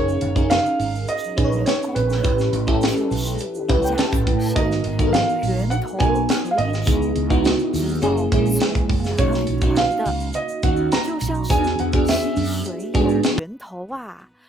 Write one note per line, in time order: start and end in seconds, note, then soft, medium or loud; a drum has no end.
0.00 0.17 F#1 medium
0.00 0.28 C#4 medium
0.00 0.28 D#4 medium
0.00 0.29 G#4 medium
0.00 0.29 A#4 medium
0.00 0.52 C#5 loud
0.09 shaker soft
0.21 0.58 F#1 loud
0.21 closed hi-hat medium
0.35 1.19 C#4 medium
0.35 1.19 D#4 medium
0.35 1.19 G#4 medium
0.35 1.19 A#4 medium
0.35 kick medium
0.35 shaker soft
0.50 1.10 F5 loud
0.50 snare loud
0.50 closed hi-hat medium
0.50 shaker medium
0.66 shaker soft
0.79 1.03 G#1 medium
0.79 open hi-hat medium
0.79 shaker soft
0.95 shaker soft
1.08 1.68 D#5 medium
1.08 closed hi-hat medium
1.08 shaker medium
1.24 shaker soft
1.37 1.62 A#1 medium
1.37 2.08 C#4 medium
1.37 2.08 D#4 medium
1.37 2.08 G#4 medium
1.37 1.44 B4 medium
1.37 kick medium
1.37 closed hi-hat medium
1.37 shaker soft
1.44 2.12 C#5 medium
1.52 shaker soft
1.66 1.96 C#5 medium
1.66 snare loud
1.66 closed hi-hat medium
1.66 shaker medium
1.82 shaker soft
1.95 2.20 A#1 medium
1.95 4.23 B4 medium
1.95 closed hi-hat medium
2.10 snare soft
2.10 shaker soft
2.23 2.48 A1 loud
2.23 2.59 C#4 medium
2.23 2.59 E4 medium
2.23 2.60 G4 medium
2.23 2.60 B4 medium
2.23 kick loud
2.23 closed hi-hat medium
2.23 shaker medium
2.38 snare soft
2.38 shaker soft
2.53 2.89 A1 loud
2.53 closed hi-hat medium
2.67 3.50 C#4 medium
2.67 3.51 E4 medium
2.67 3.51 G4 medium
2.67 3.51 A4 medium
2.67 kick medium
2.67 shaker soft
2.81 snare loud
2.81 closed hi-hat medium
2.81 shaker medium
2.97 shaker soft
3.11 3.35 B1 medium
3.11 open hi-hat medium
3.11 shaker soft
3.26 shaker soft
3.39 closed hi-hat medium
3.39 shaker medium
3.55 shaker medium
3.68 3.93 C#2 medium
3.68 4.40 C#4 medium
3.68 4.40 E4 medium
3.68 4.40 G4 medium
3.68 4.40 B4 loud
3.68 3.83 F#5 medium
3.68 kick medium
3.68 closed hi-hat medium
3.68 shaker soft
3.83 3.97 G5 medium
3.83 shaker soft
3.98 4.52 A5 medium
3.98 snare loud
3.98 closed hi-hat medium
3.98 shaker medium
4.13 4.25 A1 medium
4.13 kick medium
4.13 shaker soft
4.27 4.51 A2 medium
4.27 kick medium
4.27 closed hi-hat medium
4.41 shaker soft
4.55 4.80 G#1 loud
4.55 4.91 B3 medium
4.55 4.91 D#4 medium
4.55 4.92 F#4 medium
4.55 4.92 A#4 medium
4.55 5.15 D#5 medium
4.55 kick loud
4.55 closed hi-hat medium
4.55 shaker medium
4.71 snare soft
4.71 shaker soft
4.84 5.21 G#1 medium
4.84 closed hi-hat medium
4.99 5.82 B3 medium
4.99 5.83 D#4 medium
4.99 5.83 F#4 medium
4.99 5.07 A4 medium
4.99 kick medium
4.99 shaker soft
5.07 5.86 A#4 medium
5.13 5.73 F5 medium
5.13 snare loud
5.13 closed hi-hat medium
5.13 shaker medium
5.29 shaker soft
5.43 5.79 A#1 medium
5.43 open hi-hat medium
5.43 shaker soft
5.59 shaker soft
5.70 5.77 F#5 loud
5.70 closed hi-hat medium
5.70 shaker medium
5.88 shaker soft
5.99 6.25 B1 medium
5.99 6.71 B3 medium
5.99 6.71 D#4 medium
5.99 6.72 F#4 medium
5.99 6.72 A#4 medium
5.99 6.52 G#5 medium
5.99 kick medium
5.99 closed hi-hat medium
5.99 shaker soft
6.15 shaker soft
6.29 snare loud
6.29 closed hi-hat medium
6.29 shaker medium
6.45 shaker soft
6.51 6.58 F5 medium
6.58 6.82 G#1 medium
6.58 8.28 D#5 medium
6.58 closed hi-hat medium
6.73 snare soft
6.73 shaker soft
6.86 7.11 C#2 loud
6.86 7.22 B3 medium
6.86 7.23 D#4 medium
6.86 7.23 E4 medium
6.86 7.23 G#4 medium
6.86 kick loud
6.86 closed hi-hat medium
6.86 shaker medium
7.02 shaker soft
7.16 7.52 C#2 loud
7.16 closed hi-hat medium
7.30 8.03 B3 medium
7.30 8.03 D#4 medium
7.30 8.01 E4 medium
7.30 8.03 F#4 medium
7.30 kick medium
7.30 shaker soft
7.45 snare loud
7.45 closed hi-hat medium
7.45 shaker medium
7.59 shaker soft
7.73 7.98 D#2 medium
7.73 open hi-hat medium
7.73 shaker soft
7.89 shaker soft
8.02 8.27 F#1 loud
8.02 8.26 A#3 medium
8.02 8.27 C#4 medium
8.02 8.27 E4 medium
8.02 8.27 G#4 medium
8.02 closed hi-hat medium
8.02 shaker medium
8.17 shaker soft
8.32 8.56 A#1 medium
8.32 8.39 G#3 medium
8.32 9.03 C#4 medium
8.32 9.03 E4 medium
8.32 9.04 G#4 loud
8.32 kick medium
8.32 closed hi-hat medium
8.32 shaker soft
8.38 9.06 A#3 medium
8.46 shaker soft
8.60 snare loud
8.60 closed hi-hat medium
8.60 shaker medium
8.75 kick medium
8.75 shaker soft
8.89 9.14 F#1 medium
8.89 kick medium
8.89 open hi-hat medium
9.04 snare soft
9.04 shaker soft
9.18 9.43 B1 loud
9.18 9.54 A#3 medium
9.18 9.54 C#4 medium
9.18 9.55 D#4 medium
9.18 9.55 F#4 medium
9.18 9.78 C#5 medium
9.18 kick medium
9.18 closed hi-hat medium
9.18 shaker medium
9.32 snare soft
9.32 shaker soft
9.47 9.84 B1 medium
9.47 closed hi-hat medium
9.61 10.45 A#3 medium
9.61 10.45 C#4 medium
9.61 10.45 D#4 medium
9.61 10.45 F#4 medium
9.61 kick medium
9.61 shaker soft
9.76 10.37 F5 medium
9.76 snare medium
9.76 closed hi-hat medium
9.76 shaker medium
9.91 shaker soft
10.06 10.30 C#2 medium
10.06 open hi-hat medium
10.06 shaker soft
10.20 shaker soft
10.33 10.65 D#5 medium
10.33 closed hi-hat medium
10.33 shaker medium
10.49 shaker soft
10.63 10.87 D#2 medium
10.63 11.34 A#3 medium
10.63 11.34 C#4 medium
10.63 11.35 D#4 medium
10.63 11.35 F#4 medium
10.63 10.91 F#5 medium
10.63 kick medium
10.63 closed hi-hat medium
10.63 shaker soft
10.76 shaker soft
10.92 11.52 A#5 medium
10.92 snare medium
10.92 closed hi-hat medium
10.92 shaker medium
11.07 shaker soft
11.21 11.45 B1 medium
11.21 closed hi-hat medium
11.34 shaker soft
11.49 11.74 E2 medium
11.49 11.85 B3 medium
11.49 11.86 D4 medium
11.49 11.86 F#4 medium
11.49 11.86 G#4 medium
11.49 11.77 G#5 loud
11.49 kick medium
11.49 closed hi-hat medium
11.49 shaker medium
11.64 snare soft
11.64 shaker soft
11.79 12.15 E2 medium
11.79 11.86 F#5 medium
11.79 closed hi-hat medium
11.92 12.76 B3 medium
11.92 12.76 D4 medium
11.92 12.77 F#4 medium
11.92 12.77 G#4 medium
11.92 kick medium
11.92 shaker soft
12.07 13.20 E5 medium
12.07 snare loud
12.07 closed hi-hat medium
12.07 shaker medium
12.22 shaker soft
12.36 12.61 F#2 medium
12.36 open hi-hat medium
12.36 shaker soft
12.51 shaker soft
12.64 closed hi-hat medium
12.64 shaker medium
12.80 shaker medium
12.94 13.19 G#2 medium
12.94 13.39 B3 medium
12.94 13.39 D4 medium
12.94 13.39 F#4 medium
12.94 13.39 G#4 loud
12.94 kick medium
12.94 closed hi-hat medium
12.94 shaker soft
13.09 shaker soft
13.23 snare loud
13.23 closed hi-hat medium
13.23 shaker medium